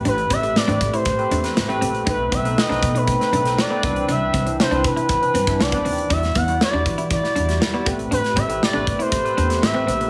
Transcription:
<<
  \new Staff \with { instrumentName = "Analog synth lead" } { \time 4/4 \key a \dorian \tempo 4 = 119 b'8 e''8 d''8. c''4.~ c''16 r8 | b'8 e''8 dis''8. b'4~ b'16 d''4 | e''4 c''8 b'4. d''4 | e''8 fis''8 d''4 d''4. r8 |
b'8 e''8 d''8. c''4~ c''16 e''4 | }
  \new Staff \with { instrumentName = "Clean electric guitar" } { \time 4/4 \key a \dorian d'16 r16 c'16 r8 d'16 r16 e'16 r8 d'16 r8 c'16 c'16 r16 | dis'16 r16 b16 r8 d'16 r16 dis'16 r8 d'16 r8 b16 b16 r16 | d'16 r16 c'16 r8 d'16 r16 e'16 r8 c'16 r8 b16 c'16 r16 | d'16 r16 b16 r8 d'16 r16 e'16 r8 d'16 r8 b16 b16 r16 |
d'16 r16 c'16 r8 d'16 r16 e'16 r8 d'16 r8 c'16 c'16 r16 | }
  \new Staff \with { instrumentName = "Tine electric piano" } { \time 4/4 \key a \dorian <a c' g' b'>8 r16 <a c' g' b'>8 <a c' g' b'>8. r16 <a c' g' b'>8 <a c' g' b'>8 <a c' g' b'>8 r16 | <a c' dis' b'>8 r16 <a c' dis' b'>8 <a c' dis' b'>8. r16 <a c' dis' b'>8 <a c' dis' b'>8 <a c' dis' b'>16 <e c' d' b'>8~ | <e c' d' b'>8 r16 <e c' d' e'>8 <e c' d' b'>8. r16 <e c' d' b'>8 <e c' d' e'>8 <e c' d' b'>8 r16 | <g e' fis' d''>8 r16 <g e' fis' d''>8 <g e' fis' d''>8. r16 <g e' fis' d''>8 <g e' fis' d''>8 <g e' fis' d''>16 <a c' g' b'>8~ |
<a c' g' b'>8 r16 <a c' g' b'>8 <a b c' g' b'>8. r16 <a c' g' b'>8 <a c' g' c''>8 <a c' g' b'>8 r16 | }
  \new Staff \with { instrumentName = "Upright bass" } { \clef bass \time 4/4 \key a \dorian a,,8 a,,8 r16 a,,16 a,8. r16 e,8 a,,8 ais,,8 | b,,8 b,,8 r16 b,,16 b,8. r16 b,,8 r8 c,8 | c,8 c,8 r16 c,16 c8. r16 g,8 c,8 dis,8 | e,8 e,8 r16 e,16 e8. r16 e,8 r8 a,,8 |
a,,8 a,,8 r16 a,,16 a,8. r16 e,8 a,,8 ais,,8 | }
  \new DrumStaff \with { instrumentName = "Drums" } \drummode { \time 4/4 hh16 hh16 <hh bd>16 hh16 sn16 hh16 <hh bd>16 hh16 <hh bd>16 hh16 hh16 <hh sn>16 sn16 hh16 hh16 hh16 | <hh bd>8 <hh bd>16 hh16 sn16 sn16 <hh bd>16 hh16 <hh bd>16 <hh sn>16 hh16 <hh sn>16 sn8 <hh bd>16 hh16 | hh8 <hh bd>16 hh16 sn16 hh16 <hh bd>16 hh16 <hh bd>16 hh16 hh16 <hh bd>16 sn16 <hh bd>16 hho16 hh16 | <hh bd>16 <hh sn>16 <hh bd>16 hh16 sn8 <hh bd>16 hh16 <hh bd>16 sn16 hh16 <hh sn>16 sn8 <hh bd>16 hh16 |
hh16 <hh sn>16 <hh bd>16 hh16 sn8 <hh bd>16 hh16 <hh bd>16 hh16 hh16 <hh sn>16 sn8 hh16 hh16 | }
>>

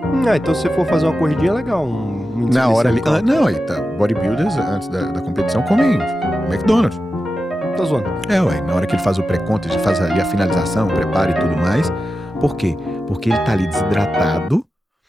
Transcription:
<<
  \new Staff \with { instrumentName = "Grand piano" } { \time 3/4 \key bes \minor \tempo 4 = 139 bes'4 c''8 des''8 ees''8 c''8 | bes'2 r4 | bes'4 c''8 des''8 ees''8. c''16 | des''16 ees''16 f''16 aes''16 ges''4. r8 |
des''16 ees''16 ges''16 f''16 ees''8 f''8 ges''16 ees''16 c''16 bes'16 | a'4~ a'16 bes'16 c''16 ees''16 des''16 ees''16 des''16 c''16 | bes'4 c''8 des''8 f''8. des''16 | c''4 des''8 ees''8 f''8. des''16 |
bes'4 c''8 des''16 f''16 ees''8 c''16 a'16 | bes'2 r4 | \key ees \minor <ees'' aes''>4 <bes' ees'' ges''>8 f''8 <bes' ees'' ges''>4 | }
  \new Staff \with { instrumentName = "Grand piano" } { \time 3/4 \key bes \minor <bes,, f des' f'>4 <ees, ees c' ges'>4 <f, c a ges'>4 | bes,,4 <des bes f'>4 <des bes f'>4 | bes,,4 <des bes f'>4 <des bes f'>4 | bes,,4 <des des' ges'>4 <des des' ges'>4 |
f,4 <f des' aes'>4 <ees, ges c' ges'>4 | f,4 <f c' f'>4 <f c' f'>4 | bes,,4 <f des' f'>4 <f des' f'>4 | a,,4 <f ees' f'>4 <f ees' f'>4 |
<bes,, f des' f'>4 <ees, ees c' ges'>4 <f, c a ges'>4 | bes,,4 <des bes f'>4 <des bes f'>4 | \key ees \minor ees,4 <ees bes ges'>4 <ees bes ges'>4 | }
>>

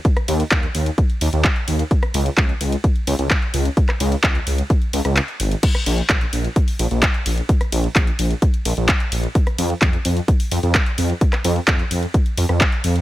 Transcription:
<<
  \new Staff \with { instrumentName = "Detuned saw bass" } { \clef bass \time 4/4 \key des \major \tempo 4 = 129 r8 ees,16 r16 ees,16 r16 ees,16 r8. ees,16 ees,16 r8 ees,16 r16 | r8 des,16 r16 des,16 r16 des,16 r8. des,16 des,16 r8 des,16 r16 | r8 des,16 r16 des,16 r16 des,16 r8. des,16 des,16 r8 aes,,16 r16 | r8 bes,,16 r16 bes,,16 r16 bes,,16 r8. bes,,16 bes,,16 r8 bes,,16 r16 |
r8 bes,,16 r16 bes,,16 r16 bes,,16 r8. bes,,16 bes,,16 r8 bes,,16 r16 | r8 f,16 r16 f,16 r16 f,16 r8. f,16 f,16 r8 f,16 r16 | r8 f,16 r16 f,16 r16 f,16 r8. f,16 f,16 r8 f,16 r16 | }
  \new DrumStaff \with { instrumentName = "Drums" } \drummode { \time 4/4 <hh bd>16 <hh ss>16 <hho cymr>16 hh16 <hc hh bd>16 hh16 <hho cymr>16 hh16 <hh bd>16 hh16 <hho cymr>16 hh16 <hc hh bd>16 hh16 <hho cymr>16 hh16 | <hh bd>16 <hh ss>16 <hho cymr>16 hh16 <hc hh bd>16 hh16 <hho cymr>16 hh16 <hh bd>16 hh16 <hho cymr>16 hh16 <hc hh bd>16 hh16 <hho cymr>16 hh16 | <hh bd>16 <hc hh ss>16 <hho cymr>16 hh16 <hc hh bd>16 hh16 <hho cymr>16 hh16 <hh bd>16 hh16 <hho cymr>16 <hh ss>16 <hc hh>16 hh16 <hho cymr>16 hh16 | <cymc hh bd>16 <hh ss>16 <hho cymr>16 hh16 <hc hh bd>16 hh16 <hho cymr>16 hh16 <hh bd>16 hho16 <hho cymr>16 hh16 <hc hh bd>16 hh16 <hho cymr>16 hh16 |
<hh bd>16 <hh ss>16 <hho cymr>16 hh16 <hc hh bd>16 hh16 <hho cymr>16 hh16 <hh bd>16 hh16 <hho cymr>16 hh16 <hc hh bd>16 hh16 <hho cymr>16 hh16 | <hh bd>16 <hh ss>16 <hho cymr>16 hh16 <hc hh bd>16 hh16 <hho cymr>16 hh16 <hh bd>16 hho16 <hho cymr>16 hh16 <hc hh bd>16 hh16 <hho cymr>16 hh16 | <hh bd>16 <hc hh ss>16 <hho cymr>16 hh16 <hc hh bd>16 hh16 <hho cymr>16 hh16 <hh bd>16 hh16 <hho cymr>16 <hh ss>16 <hc hh bd>16 hh16 <hho cymr>16 hh16 | }
>>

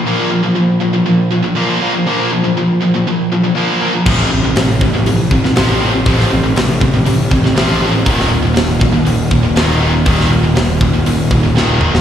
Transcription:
<<
  \new Staff \with { instrumentName = "Analog synth pad" } { \time 4/4 \key bes \major \tempo 4 = 120 <bes f' c''>1~ | <bes f' c''>1 | <f c' g'>1~ | <f c' g'>1 |
<ees bes f'>1~ | <ees bes f'>1 | }
  \new Staff \with { instrumentName = "Distorted electric guitar" } { \clef bass \time 4/4 \key bes \major <bes, f bes>8 <bes, f>16 <bes, f>16 <bes, f>8 <bes, f>16 <bes, f>16 <bes, f>8 <bes, f>16 <bes, f>16 <bes, f bes>8 <bes, f bes>16 <bes, f>16 | <bes, f bes>8 <bes, f>16 <bes, f>16 <bes, f>8 <bes, f>16 <bes, f>16 <bes, f>8 <bes, f>16 <bes, f>16 <bes, f bes>8 <bes, f bes>16 <bes, f>16 | <f, c f>8 <f, c>16 <f, c>16 <f, c>8 <f, c>16 <f, c>16 <f, c>8 <f, c>16 <f, c>16 <f, c f>8 <f, c f>16 <f, c>16 | <f, c f>8 <f, c>16 <f, c>16 <f, c>8 <f, c>16 <f, c>16 <f, c>8 <f, c>16 <f, c>16 <f, c f>8 <f, c f>16 <f, c>16 |
<ees, bes, ees>8 <ees, bes,>16 <ees, bes,>16 <ees, bes,>8 <ees, bes,>16 <ees, bes,>16 <ees, bes,>8 <ees, bes,>16 <ees, bes,>16 <ees, bes, ees>8 <ees, bes, ees>16 <ees, bes,>16 | <ees, bes, ees>8 <ees, bes,>16 <ees, bes,>16 <ees, bes,>8 <ees, bes,>16 <ees, bes,>16 <ees, bes,>8 <ees, bes,>16 <ees, bes,>16 <ees, bes, ees>8 <ees, bes, ees>16 <ees, bes,>16 | }
  \new Staff \with { instrumentName = "Distorted electric guitar" } { \clef bass \time 4/4 \key bes \major <bes, f bes>8 <bes, f>16 <bes, f>16 <bes, f>8 <bes, f>16 <bes, f>16 <bes, f>8 <bes, f>16 <bes, f>16 <bes, f bes>8 <bes, f bes>16 <bes, f>16 | <bes, f bes>8 <bes, f>16 <bes, f>16 <bes, f>8 <bes, f>16 <bes, f>16 <bes, f>8 <bes, f>16 <bes, f>16 <bes, f bes>8 <bes, f bes>16 <bes, f>16 | <f, c f>8 <f, c>16 <f, c>16 <f, c>8 <f, c>16 <f, c>16 <f, c>8 <f, c>16 <f, c>16 <f, c f>8 <f, c f>16 <f, c>16 | <f, c f>8 <f, c>16 <f, c>16 <f, c>8 <f, c>16 <f, c>16 <f, c>8 <f, c>16 <f, c>16 <f, c f>8 <f, c f>16 <f, c>16 |
<ees, bes, ees>8 <ees, bes,>16 <ees, bes,>16 <ees, bes,>8 <ees, bes,>16 <ees, bes,>16 <ees, bes,>8 <ees, bes,>16 <ees, bes,>16 <ees, bes, ees>8 <ees, bes, ees>16 <ees, bes,>16 | <ees, bes, ees>8 <ees, bes,>16 <ees, bes,>16 <ees, bes,>8 <ees, bes,>16 <ees, bes,>16 <ees, bes,>8 <ees, bes,>16 <ees, bes,>16 <ees, bes, ees>8 <ees, bes, ees>16 <ees, bes,>16 | }
  \new Staff \with { instrumentName = "Picked electric bass" } { \clef bass \time 4/4 \key bes \major r1 | r1 | a,,8 a,,8 a,,8 a,,8 a,,4 a,,4 | a,,8 a,,8 a,,8 a,,8 a,,8 a,,8 a,,8 a,,8 |
ees,,8 ees,,8 ees,,8 ees,,8 ees,,4 ees,,4 | ees,,8 ees,,8 ees,,8 ees,,8 ees,,8 ees,,8 ees,,8 ees,,8 | }
  \new DrumStaff \with { instrumentName = "Drums" } \drummode { \time 4/4 r4 r4 r4 r4 | r4 r4 r4 r4 | <cymc bd>4 <hho sn>8 bd8 hho8 bd16 sn16 <hho sn>4 | <hho bd>16 sn8. <hho sn>8 bd8 hho8 bd16 sn16 <hho sn>4 |
<hho bd>16 sn8. <hho sn>8 bd8 hho8 bd8 <hho sn>4 | <hho bd>16 sn8. <hho sn>8 bd8 hho8 bd8 sn8 toml16 sn16 | }
>>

